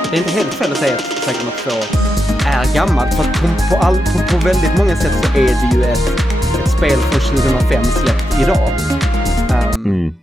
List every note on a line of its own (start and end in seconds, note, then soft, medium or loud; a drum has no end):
0.00 1.43 D#2 medium
0.00 1.43 D#3 medium
0.00 1.43 F4 medium
0.00 1.43 A#4 medium
0.00 0.66 D#5 loud
0.00 riser medium
0.04 0.14 F3 loud
0.04 0.07 G#3 medium
0.04 0.14 D#4 medium
0.04 0.14 A#4 loud
0.04 kick loud
0.04 snare loud
0.04 closed hi-hat medium
0.16 0.19 G#3 loud
0.16 snare medium
0.16 open hi-hat medium
0.28 snare medium
0.28 open hi-hat loud
0.40 0.50 F3 medium
0.40 0.45 A#3 medium
0.40 0.50 D#4 medium
0.40 0.50 C5 medium
0.40 snare medium
0.40 closed hi-hat soft
0.51 0.56 C4 loud
0.51 kick loud
0.51 snare loud
0.51 closed hi-hat medium
0.63 0.68 G#3 medium
0.63 snare medium
0.63 closed hi-hat soft
0.75 0.78 D#4 medium
0.75 1.37 F5 loud
0.75 snare loud
0.75 open hi-hat loud
0.87 1.19 F3 medium
0.87 1.20 D#4 medium
0.87 1.20 C5 loud
0.87 snare medium
0.87 closed hi-hat soft
0.99 1.02 G#3 medium
0.99 kick loud
0.99 snare loud
0.99 closed hi-hat medium
1.05 snare medium
1.11 1.16 G#3 medium
1.11 snare medium
1.11 closed hi-hat soft
1.16 snare medium
1.22 1.46 F3 medium
1.22 1.46 D#4 medium
1.22 1.46 A#4 loud
1.22 snare loud
1.22 open hi-hat loud
1.28 snare medium
1.34 1.39 C4 loud
1.34 snare medium
1.34 closed hi-hat soft
1.40 snare medium
1.46 1.49 D#4 medium
1.58 1.63 G#3 loud
1.58 snare medium
1.70 snare medium
1.81 1.89 D#4 medium
1.81 snare medium
1.93 2.03 G#2 loud
1.93 5.67 G#3 medium
1.93 1.96 G#3 medium
1.93 2.03 G#3 medium
1.93 5.67 C4 medium
1.93 3.80 D#4 medium
1.93 2.03 D#4 medium
1.93 2.03 C5 loud
1.93 2.78 D#5 loud
1.93 kick loud
1.93 closed hi-hat loud
1.93 crash loud
1.93 cabasa soft
2.05 2.08 G#3 loud
2.05 closed hi-hat soft
2.05 cabasa soft
2.17 2.37 G#1 loud
2.17 open hi-hat loud
2.17 cabasa medium
2.29 2.39 G#2 medium
2.29 2.39 G#3 medium
2.29 2.34 A#3 medium
2.29 2.39 D#4 medium
2.29 2.39 D#5 medium
2.29 closed hi-hat soft
2.29 cabasa soft
2.40 2.45 C4 loud
2.40 kick loud
2.40 clap loud
2.40 closed hi-hat loud
2.40 cabasa soft
2.52 2.57 G#3 medium
2.52 finger snap medium
2.52 closed hi-hat soft
2.52 cabasa soft
2.64 2.84 G#1 medium
2.64 2.67 D#4 medium
2.64 open hi-hat loud
2.64 cabasa medium
2.76 3.08 G#2 medium
2.76 3.08 G#3 medium
2.76 3.08 D#4 medium
2.76 3.08 D#5 loud
2.76 closed hi-hat soft
2.76 cabasa soft
2.88 2.91 G#3 medium
2.88 3.49 G5 loud
2.88 kick loud
2.88 closed hi-hat loud
2.88 cabasa soft
3.00 3.09 G#1 medium
3.00 3.05 G#3 medium
3.00 closed hi-hat soft
3.00 cabasa soft
3.11 3.31 D#1 loud
3.11 3.44 G#2 loud
3.11 3.44 G#3 medium
3.11 3.44 D#4 medium
3.11 3.44 C5 loud
3.11 open hi-hat loud
3.11 cabasa medium
3.23 3.28 C4 loud
3.23 clap soft
3.23 closed hi-hat soft
3.23 cabasa soft
3.35 3.38 G#3 medium
3.35 kick loud
3.35 clap loud
3.35 closed hi-hat loud
3.35 cabasa soft
3.47 3.63 G#2 medium
3.47 3.63 G#3 medium
3.47 3.50 G#3 loud
3.47 3.63 D#4 medium
3.47 3.63 C5 medium
3.47 closed hi-hat soft
3.47 cabasa soft
3.59 3.78 G#1 loud
3.59 4.44 G#5 loud
3.59 open hi-hat loud
3.59 cabasa medium
3.70 3.75 A#3 medium
3.70 closed hi-hat soft
3.70 cabasa soft
3.82 3.92 G#2 loud
3.82 3.92 G#3 medium
3.82 3.87 C4 loud
3.82 3.92 D#4 medium
3.82 9.45 F4 medium
3.82 3.92 C5 loud
3.82 kick loud
3.82 closed hi-hat loud
3.82 cabasa soft
3.94 3.99 G#3 medium
3.94 closed hi-hat soft
3.94 cabasa soft
4.06 4.26 G#1 loud
4.06 4.09 D#4 medium
4.06 open hi-hat loud
4.06 cabasa medium
4.18 4.28 G#2 medium
4.18 4.28 G#3 medium
4.18 4.28 D#4 medium
4.18 4.28 D#5 loud
4.18 closed hi-hat soft
4.18 cabasa soft
4.29 4.32 G#3 medium
4.29 kick loud
4.29 clap loud
4.29 closed hi-hat loud
4.29 cabasa soft
4.41 4.46 G#3 medium
4.41 finger snap medium
4.41 closed hi-hat soft
4.41 cabasa soft
4.53 4.73 G#1 medium
4.53 5.15 G#5 loud
4.53 open hi-hat loud
4.53 cabasa medium
4.65 4.97 G#2 medium
4.65 4.97 G#3 medium
4.65 4.70 C4 loud
4.65 4.97 D#4 medium
4.65 4.97 D#5 loud
4.65 closed hi-hat soft
4.65 cabasa soft
4.77 4.80 G#3 medium
4.77 kick loud
4.77 closed hi-hat loud
4.77 cabasa soft
4.89 4.98 G#1 medium
4.89 4.92 G#3 loud
4.89 closed hi-hat soft
4.89 cabasa soft
5.00 5.20 D#1 loud
5.00 5.33 G#2 loud
5.00 5.33 G#3 medium
5.00 5.33 D#4 medium
5.00 5.33 C5 loud
5.00 open hi-hat loud
5.00 cabasa medium
5.12 5.17 A#3 medium
5.12 closed hi-hat soft
5.12 cabasa soft
5.24 5.29 C4 loud
5.24 5.66 G#5 loud
5.24 kick loud
5.24 clap loud
5.24 closed hi-hat medium
5.24 cabasa soft
5.36 5.52 G#2 medium
5.36 5.52 G#3 medium
5.36 5.41 G#3 medium
5.36 5.52 D#4 medium
5.36 5.52 C5 medium
5.36 closed hi-hat soft
5.36 cabasa soft
5.47 5.67 G#1 loud
5.47 5.51 D#4 medium
5.47 open hi-hat loud
5.47 cabasa medium
5.59 closed hi-hat soft
5.59 cabasa soft
5.71 9.45 D#3 medium
5.71 5.81 F3 loud
5.71 5.74 G#3 medium
5.71 9.45 D#4 medium
5.71 5.81 D#4 medium
5.71 7.58 A#4 medium
5.71 5.81 A#4 loud
5.71 6.67 A#4 loud
5.71 kick loud
5.71 closed hi-hat medium
5.71 cabasa soft
5.83 5.88 G#3 medium
5.83 closed hi-hat soft
5.83 cabasa soft
5.95 6.15 D#1 loud
5.95 open hi-hat loud
5.95 cabasa medium
6.07 6.17 F3 medium
6.07 6.12 C#4 loud
6.07 6.17 D#4 medium
6.07 6.17 C5 loud
6.07 closed hi-hat soft
6.07 cabasa soft
6.18 6.21 G#3 medium
6.18 kick loud
6.18 clap loud
6.18 closed hi-hat loud
6.18 cabasa soft
6.30 6.33 G#3 loud
6.30 finger snap medium
6.30 closed hi-hat soft
6.30 cabasa soft
6.42 6.62 D#1 medium
6.42 open hi-hat loud
6.42 cabasa medium
6.54 6.86 F3 loud
6.54 6.59 A#3 medium
6.54 6.86 D#4 medium
6.54 6.86 C5 loud
6.54 closed hi-hat soft
6.54 cabasa soft
6.66 6.71 C4 loud
6.66 7.27 C#5 loud
6.66 kick loud
6.66 closed hi-hat medium
6.66 cabasa soft
6.78 6.87 D#1 medium
6.78 6.83 G#3 medium
6.78 closed hi-hat soft
6.78 cabasa soft
6.89 7.09 C#2 loud
6.89 7.22 F3 medium
6.89 6.92 D#4 medium
6.89 7.22 D#4 medium
6.89 7.22 A#4 loud
6.89 open hi-hat loud
6.89 cabasa medium
7.01 clap soft
7.01 closed hi-hat soft
7.01 cabasa soft
7.13 7.16 G#3 medium
7.13 kick loud
7.13 clap loud
7.13 closed hi-hat medium
7.13 cabasa soft
7.25 7.41 F3 medium
7.25 7.30 G#3 medium
7.25 7.41 D#4 medium
7.25 7.41 A#4 medium
7.25 closed hi-hat soft
7.25 cabasa soft
7.36 7.56 D#1 loud
7.36 8.22 D#5 loud
7.36 open hi-hat loud
7.36 cabasa medium
7.48 7.53 C#4 loud
7.48 closed hi-hat soft
7.48 cabasa soft
7.60 7.70 F3 loud
7.60 7.63 G#3 medium
7.60 7.70 D#4 medium
7.60 9.47 G#4 medium
7.60 7.70 A#4 loud
7.60 kick loud
7.60 closed hi-hat medium
7.60 cabasa soft
7.72 7.75 G#3 loud
7.72 closed hi-hat soft
7.72 cabasa soft
7.84 8.04 D#1 loud
7.84 open hi-hat loud
7.84 cabasa medium
7.96 8.06 F3 medium
7.96 8.01 A#3 medium
7.96 8.06 D#4 medium
7.96 8.06 C5 loud
7.96 closed hi-hat soft
7.96 cabasa soft
8.07 8.12 C4 loud
8.07 kick loud
8.07 clap loud
8.07 closed hi-hat medium
8.07 cabasa soft
8.19 8.24 G#3 medium
8.19 finger snap medium
8.19 closed hi-hat soft
8.19 cabasa soft
8.31 8.51 D#1 medium
8.31 8.34 D#4 medium
8.31 8.93 F5 loud
8.31 open hi-hat loud
8.31 cabasa medium
8.43 8.75 F3 loud
8.43 8.75 D#4 medium
8.43 8.75 C5 loud
8.43 closed hi-hat soft
8.43 cabasa soft
8.55 8.58 G#3 medium
8.55 kick loud
8.55 closed hi-hat medium
8.55 cabasa soft
8.66 8.76 A#1 loud
8.66 8.71 G#3 medium
8.66 closed hi-hat soft
8.66 cabasa soft
8.78 8.98 D#2 medium
8.78 open hi-hat loud
8.78 cabasa medium
8.90 8.95 C#4 loud
8.90 closed hi-hat soft
8.90 cabasa soft
9.02 9.12 F3 medium
9.02 9.05 G#3 medium
9.02 9.12 D#4 medium
9.02 9.12 C#5 medium
9.02 9.44 F5 medium
9.02 kick loud
9.02 clap loud
9.02 closed hi-hat medium
9.02 cabasa soft
9.14 9.30 F3 medium
9.14 9.17 G#3 loud
9.14 9.30 D#4 medium
9.14 9.30 A#4 medium
9.14 closed hi-hat soft
9.14 cabasa soft
9.25 9.45 D#1 medium
9.25 open hi-hat loud
9.25 cabasa medium
9.37 9.42 A#3 medium
9.37 closed hi-hat soft
9.37 cabasa soft
9.49 9.59 G#2 loud
9.49 9.52 G#3 medium
9.49 9.59 G#3 medium
9.49 9.76 G#3 medium
9.49 9.76 C4 medium
9.49 9.59 D#4 medium
9.49 9.76 D#4 medium
9.49 9.59 C5 loud
9.49 9.76 D#5 loud
9.49 kick loud
9.49 closed hi-hat medium
9.49 cabasa soft
9.61 9.64 G#3 loud
9.61 closed hi-hat soft
9.61 cabasa soft